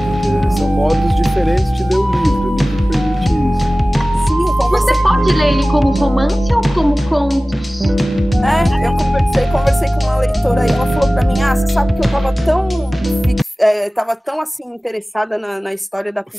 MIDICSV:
0, 0, Header, 1, 5, 480
1, 0, Start_track
1, 0, Tempo, 674157
1, 401, Time_signature, 4, 2, 24, 8
1, 9556, End_track
2, 0, Start_track
2, 0, Title_t, "Flute"
2, 0, Program_c, 0, 73
2, 0, Note_on_c, 0, 80, 102
2, 412, Note_on_c, 0, 79, 108
2, 423, Note_off_c, 0, 80, 0
2, 1376, Note_on_c, 0, 83, 114
2, 1387, Note_off_c, 0, 79, 0
2, 1848, Note_off_c, 0, 83, 0
2, 2093, Note_on_c, 0, 78, 88
2, 2329, Note_on_c, 0, 80, 95
2, 2340, Note_off_c, 0, 78, 0
2, 2813, Note_on_c, 0, 82, 107
2, 2824, Note_off_c, 0, 80, 0
2, 3050, Note_on_c, 0, 84, 127
2, 3061, Note_off_c, 0, 82, 0
2, 4014, Note_on_c, 0, 80, 96
2, 4024, Note_off_c, 0, 84, 0
2, 4245, Note_off_c, 0, 80, 0
2, 4249, Note_on_c, 0, 76, 80
2, 4697, Note_off_c, 0, 76, 0
2, 5931, Note_on_c, 0, 78, 106
2, 6174, Note_on_c, 0, 80, 105
2, 6185, Note_off_c, 0, 78, 0
2, 6657, Note_on_c, 0, 77, 107
2, 6668, Note_off_c, 0, 80, 0
2, 7140, Note_on_c, 0, 75, 94
2, 7151, Note_off_c, 0, 77, 0
2, 7383, Note_on_c, 0, 77, 105
2, 7394, Note_off_c, 0, 75, 0
2, 8100, Note_on_c, 0, 76, 91
2, 8111, Note_off_c, 0, 77, 0
2, 9530, Note_off_c, 0, 76, 0
2, 9556, End_track
3, 0, Start_track
3, 0, Title_t, "Tine electric piano"
3, 0, Program_c, 1, 4
3, 0, Control_c, 1, 64, 127
3, 0, Note_on_c, 1, 53, 91
3, 0, Note_on_c, 1, 60, 87
3, 0, Note_on_c, 1, 63, 84
3, 0, Note_on_c, 1, 68, 107
3, 363, Note_off_c, 1, 53, 0
3, 372, Note_off_c, 1, 60, 0
3, 375, Note_on_c, 1, 55, 74
3, 383, Note_off_c, 1, 63, 0
3, 392, Note_off_c, 1, 68, 0
3, 394, Note_on_c, 1, 62, 67
3, 411, Control_c, 1, 64, 0
3, 414, Note_on_c, 1, 64, 70
3, 434, Note_on_c, 1, 71, 77
3, 538, Control_c, 1, 64, 127
3, 1569, Note_off_c, 1, 55, 0
3, 1578, Note_off_c, 1, 62, 0
3, 1588, Note_off_c, 1, 64, 0
3, 1590, Note_on_c, 1, 55, 68
3, 1598, Note_off_c, 1, 71, 0
3, 1599, Note_on_c, 1, 62, 66
3, 1611, Note_on_c, 1, 64, 66
3, 1620, Note_on_c, 1, 71, 75
3, 1671, Note_off_c, 1, 55, 0
3, 1675, Note_off_c, 1, 62, 0
3, 1681, Note_off_c, 1, 64, 0
3, 1686, Note_off_c, 1, 71, 0
3, 2287, Note_on_c, 1, 53, 72
3, 2308, Note_on_c, 1, 60, 68
3, 2329, Control_c, 1, 64, 0
3, 2329, Note_on_c, 1, 63, 64
3, 2349, Note_on_c, 1, 68, 82
3, 2437, Control_c, 1, 64, 127
3, 3612, Note_off_c, 1, 53, 0
3, 3623, Note_off_c, 1, 60, 0
3, 3632, Note_on_c, 1, 53, 90
3, 3633, Note_off_c, 1, 63, 0
3, 3644, Note_off_c, 1, 68, 0
3, 3654, Note_on_c, 1, 60, 84
3, 3672, Note_on_c, 1, 63, 85
3, 3692, Note_on_c, 1, 68, 102
3, 4202, Note_off_c, 1, 53, 0
3, 4213, Note_off_c, 1, 60, 0
3, 4214, Note_on_c, 1, 55, 73
3, 4222, Note_off_c, 1, 63, 0
3, 4232, Note_off_c, 1, 68, 0
3, 4235, Note_on_c, 1, 62, 62
3, 4248, Control_c, 1, 64, 0
3, 4255, Note_on_c, 1, 64, 64
3, 4276, Note_on_c, 1, 71, 84
3, 4385, Control_c, 1, 64, 127
3, 5536, Note_off_c, 1, 55, 0
3, 5546, Note_off_c, 1, 62, 0
3, 5555, Note_on_c, 1, 55, 94
3, 5556, Note_off_c, 1, 64, 0
3, 5567, Note_off_c, 1, 71, 0
3, 5575, Note_on_c, 1, 62, 87
3, 5597, Note_on_c, 1, 64, 83
3, 5617, Note_on_c, 1, 71, 106
3, 6123, Note_off_c, 1, 55, 0
3, 6133, Note_off_c, 1, 62, 0
3, 6134, Note_on_c, 1, 53, 73
3, 6144, Note_off_c, 1, 64, 0
3, 6154, Note_off_c, 1, 71, 0
3, 6154, Note_on_c, 1, 60, 67
3, 6169, Control_c, 1, 64, 0
3, 6174, Note_on_c, 1, 63, 68
3, 6194, Note_on_c, 1, 68, 82
3, 6276, Control_c, 1, 64, 127
3, 7456, Note_off_c, 1, 53, 0
3, 7466, Note_off_c, 1, 60, 0
3, 7474, Note_on_c, 1, 53, 88
3, 7476, Note_off_c, 1, 63, 0
3, 7486, Note_off_c, 1, 68, 0
3, 7493, Note_on_c, 1, 60, 85
3, 7512, Note_on_c, 1, 63, 83
3, 7534, Note_on_c, 1, 68, 97
3, 8043, Note_off_c, 1, 53, 0
3, 8052, Note_off_c, 1, 60, 0
3, 8055, Note_on_c, 1, 55, 72
3, 8062, Note_off_c, 1, 63, 0
3, 8073, Note_off_c, 1, 68, 0
3, 8074, Note_on_c, 1, 62, 64
3, 8091, Control_c, 1, 64, 0
3, 8095, Note_on_c, 1, 64, 65
3, 8115, Note_on_c, 1, 71, 85
3, 8223, Control_c, 1, 64, 127
3, 9248, Note_off_c, 1, 55, 0
3, 9258, Note_off_c, 1, 62, 0
3, 9267, Note_on_c, 1, 55, 74
3, 9269, Note_off_c, 1, 64, 0
3, 9277, Note_on_c, 1, 62, 67
3, 9279, Note_off_c, 1, 71, 0
3, 9287, Note_on_c, 1, 64, 64
3, 9297, Note_on_c, 1, 71, 80
3, 9349, Note_off_c, 1, 55, 0
3, 9354, Note_off_c, 1, 62, 0
3, 9359, Note_off_c, 1, 64, 0
3, 9364, Note_off_c, 1, 71, 0
3, 9556, End_track
4, 0, Start_track
4, 0, Title_t, "Upright bass"
4, 0, Program_c, 2, 32
4, 0, Note_on_c, 2, 32, 75
4, 144, Note_off_c, 2, 32, 0
4, 162, Note_on_c, 2, 31, 88
4, 1122, Note_off_c, 2, 31, 0
4, 1122, Note_on_c, 2, 35, 94
4, 1604, Note_off_c, 2, 35, 0
4, 1604, Note_on_c, 2, 28, 72
4, 1845, Note_off_c, 2, 28, 0
4, 1845, Note_on_c, 2, 31, 77
4, 2304, Note_off_c, 2, 31, 0
4, 2321, Note_on_c, 2, 29, 86
4, 3042, Note_off_c, 2, 29, 0
4, 3042, Note_on_c, 2, 32, 90
4, 4245, Note_off_c, 2, 32, 0
4, 4245, Note_on_c, 2, 31, 95
4, 4962, Note_off_c, 2, 31, 0
4, 4962, Note_on_c, 2, 35, 89
4, 5903, Note_off_c, 2, 35, 0
4, 5923, Note_on_c, 2, 29, 79
4, 6885, Note_off_c, 2, 29, 0
4, 6885, Note_on_c, 2, 32, 94
4, 7344, Note_off_c, 2, 32, 0
4, 7368, Note_on_c, 2, 32, 77
4, 7826, Note_off_c, 2, 32, 0
4, 7845, Note_on_c, 2, 31, 87
4, 8805, Note_off_c, 2, 31, 0
4, 8805, Note_on_c, 2, 35, 88
4, 9504, Note_off_c, 2, 35, 0
4, 9556, End_track
5, 0, Start_track
5, 0, Title_t, "Drums"
5, 79, Note_on_c, 9, 38, 37
5, 150, Note_off_c, 9, 38, 0
5, 164, Note_on_c, 9, 42, 60
5, 235, Note_off_c, 9, 42, 0
5, 305, Note_on_c, 9, 36, 85
5, 377, Note_off_c, 9, 36, 0
5, 403, Note_on_c, 9, 42, 89
5, 474, Note_off_c, 9, 42, 0
5, 640, Note_on_c, 9, 42, 56
5, 653, Note_on_c, 9, 38, 42
5, 712, Note_off_c, 9, 42, 0
5, 724, Note_off_c, 9, 38, 0
5, 784, Note_on_c, 9, 36, 79
5, 855, Note_off_c, 9, 36, 0
5, 880, Note_on_c, 9, 42, 76
5, 893, Note_on_c, 9, 38, 98
5, 952, Note_off_c, 9, 42, 0
5, 964, Note_off_c, 9, 38, 0
5, 1036, Note_on_c, 9, 38, 30
5, 1108, Note_off_c, 9, 38, 0
5, 1121, Note_on_c, 9, 36, 79
5, 1121, Note_on_c, 9, 42, 57
5, 1192, Note_off_c, 9, 42, 0
5, 1193, Note_off_c, 9, 36, 0
5, 1266, Note_on_c, 9, 42, 37
5, 1337, Note_off_c, 9, 42, 0
5, 1362, Note_on_c, 9, 42, 82
5, 1433, Note_off_c, 9, 42, 0
5, 1517, Note_on_c, 9, 38, 52
5, 1589, Note_off_c, 9, 38, 0
5, 1601, Note_on_c, 9, 36, 95
5, 1602, Note_on_c, 9, 42, 79
5, 1672, Note_off_c, 9, 36, 0
5, 1673, Note_off_c, 9, 42, 0
5, 1840, Note_on_c, 9, 42, 81
5, 1853, Note_on_c, 9, 38, 115
5, 1911, Note_off_c, 9, 42, 0
5, 1924, Note_off_c, 9, 38, 0
5, 1983, Note_on_c, 9, 36, 90
5, 2054, Note_off_c, 9, 36, 0
5, 2082, Note_on_c, 9, 42, 70
5, 2094, Note_on_c, 9, 38, 95
5, 2153, Note_off_c, 9, 42, 0
5, 2166, Note_off_c, 9, 38, 0
5, 2237, Note_on_c, 9, 38, 31
5, 2309, Note_off_c, 9, 38, 0
5, 2320, Note_on_c, 9, 36, 108
5, 2321, Note_on_c, 9, 42, 80
5, 2391, Note_off_c, 9, 36, 0
5, 2392, Note_off_c, 9, 42, 0
5, 2560, Note_on_c, 9, 42, 61
5, 2573, Note_on_c, 9, 38, 47
5, 2631, Note_off_c, 9, 42, 0
5, 2644, Note_off_c, 9, 38, 0
5, 2701, Note_on_c, 9, 36, 90
5, 2773, Note_off_c, 9, 36, 0
5, 2799, Note_on_c, 9, 42, 83
5, 2812, Note_on_c, 9, 38, 107
5, 2870, Note_off_c, 9, 42, 0
5, 2883, Note_off_c, 9, 38, 0
5, 2953, Note_on_c, 9, 38, 34
5, 3024, Note_off_c, 9, 38, 0
5, 3037, Note_on_c, 9, 42, 63
5, 3038, Note_on_c, 9, 36, 87
5, 3108, Note_off_c, 9, 42, 0
5, 3110, Note_off_c, 9, 36, 0
5, 3180, Note_on_c, 9, 42, 42
5, 3251, Note_off_c, 9, 42, 0
5, 3279, Note_on_c, 9, 42, 86
5, 3350, Note_off_c, 9, 42, 0
5, 3519, Note_on_c, 9, 42, 69
5, 3591, Note_off_c, 9, 42, 0
5, 3760, Note_on_c, 9, 42, 82
5, 3773, Note_on_c, 9, 38, 110
5, 3831, Note_off_c, 9, 42, 0
5, 3844, Note_off_c, 9, 38, 0
5, 3917, Note_on_c, 9, 38, 38
5, 3988, Note_off_c, 9, 38, 0
5, 4001, Note_on_c, 9, 42, 63
5, 4073, Note_off_c, 9, 42, 0
5, 4143, Note_on_c, 9, 36, 88
5, 4214, Note_off_c, 9, 36, 0
5, 4240, Note_on_c, 9, 42, 87
5, 4312, Note_off_c, 9, 42, 0
5, 4481, Note_on_c, 9, 42, 64
5, 4553, Note_off_c, 9, 42, 0
5, 4624, Note_on_c, 9, 36, 92
5, 4695, Note_off_c, 9, 36, 0
5, 4721, Note_on_c, 9, 42, 80
5, 4734, Note_on_c, 9, 38, 119
5, 4792, Note_off_c, 9, 42, 0
5, 4805, Note_off_c, 9, 38, 0
5, 4962, Note_on_c, 9, 42, 61
5, 4974, Note_on_c, 9, 38, 48
5, 5033, Note_off_c, 9, 42, 0
5, 5046, Note_off_c, 9, 38, 0
5, 5202, Note_on_c, 9, 42, 79
5, 5273, Note_off_c, 9, 42, 0
5, 5357, Note_on_c, 9, 38, 52
5, 5428, Note_off_c, 9, 38, 0
5, 5442, Note_on_c, 9, 42, 72
5, 5513, Note_off_c, 9, 42, 0
5, 5585, Note_on_c, 9, 36, 86
5, 5656, Note_off_c, 9, 36, 0
5, 5681, Note_on_c, 9, 42, 84
5, 5694, Note_on_c, 9, 38, 107
5, 5752, Note_off_c, 9, 42, 0
5, 5765, Note_off_c, 9, 38, 0
5, 5825, Note_on_c, 9, 36, 86
5, 5896, Note_off_c, 9, 36, 0
5, 5921, Note_on_c, 9, 42, 65
5, 5922, Note_on_c, 9, 36, 84
5, 5992, Note_off_c, 9, 42, 0
5, 5993, Note_off_c, 9, 36, 0
5, 6162, Note_on_c, 9, 36, 100
5, 6162, Note_on_c, 9, 42, 87
5, 6233, Note_off_c, 9, 36, 0
5, 6233, Note_off_c, 9, 42, 0
5, 6402, Note_on_c, 9, 42, 67
5, 6415, Note_on_c, 9, 38, 47
5, 6473, Note_off_c, 9, 42, 0
5, 6486, Note_off_c, 9, 38, 0
5, 6546, Note_on_c, 9, 36, 88
5, 6617, Note_off_c, 9, 36, 0
5, 6643, Note_on_c, 9, 42, 86
5, 6655, Note_on_c, 9, 38, 110
5, 6714, Note_off_c, 9, 42, 0
5, 6727, Note_off_c, 9, 38, 0
5, 6799, Note_on_c, 9, 38, 35
5, 6871, Note_off_c, 9, 38, 0
5, 6883, Note_on_c, 9, 36, 88
5, 6883, Note_on_c, 9, 42, 66
5, 6954, Note_off_c, 9, 36, 0
5, 6954, Note_off_c, 9, 42, 0
5, 7026, Note_on_c, 9, 42, 43
5, 7097, Note_off_c, 9, 42, 0
5, 7123, Note_on_c, 9, 42, 85
5, 7194, Note_off_c, 9, 42, 0
5, 7365, Note_on_c, 9, 42, 69
5, 7436, Note_off_c, 9, 42, 0
5, 7603, Note_on_c, 9, 42, 85
5, 7615, Note_on_c, 9, 38, 107
5, 7674, Note_off_c, 9, 42, 0
5, 7687, Note_off_c, 9, 38, 0
5, 7760, Note_on_c, 9, 38, 37
5, 7831, Note_off_c, 9, 38, 0
5, 7845, Note_on_c, 9, 42, 63
5, 7916, Note_off_c, 9, 42, 0
5, 7986, Note_on_c, 9, 36, 92
5, 8057, Note_off_c, 9, 36, 0
5, 8084, Note_on_c, 9, 42, 88
5, 8155, Note_off_c, 9, 42, 0
5, 8322, Note_on_c, 9, 42, 62
5, 8394, Note_off_c, 9, 42, 0
5, 8465, Note_on_c, 9, 36, 89
5, 8536, Note_off_c, 9, 36, 0
5, 8563, Note_on_c, 9, 42, 86
5, 8575, Note_on_c, 9, 38, 116
5, 8634, Note_off_c, 9, 42, 0
5, 8647, Note_off_c, 9, 38, 0
5, 8803, Note_on_c, 9, 42, 63
5, 8816, Note_on_c, 9, 38, 48
5, 8875, Note_off_c, 9, 42, 0
5, 8887, Note_off_c, 9, 38, 0
5, 9045, Note_on_c, 9, 42, 82
5, 9116, Note_off_c, 9, 42, 0
5, 9202, Note_on_c, 9, 38, 53
5, 9273, Note_off_c, 9, 38, 0
5, 9288, Note_on_c, 9, 42, 73
5, 9359, Note_off_c, 9, 42, 0
5, 9427, Note_on_c, 9, 36, 97
5, 9498, Note_off_c, 9, 36, 0
5, 9523, Note_on_c, 9, 42, 75
5, 9556, Note_off_c, 9, 42, 0
5, 9556, End_track
0, 0, End_of_file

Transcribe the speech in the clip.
Porque são modos diferentes de ler o livro. O livro permite isso. Sim, Você pode ler ele como romance ou como contos? É, eu conversei, conversei com uma leitora e ela falou para mim: Ah, você sabe que eu estava tão, é, tava tão assim interessada na, na história da Piquet.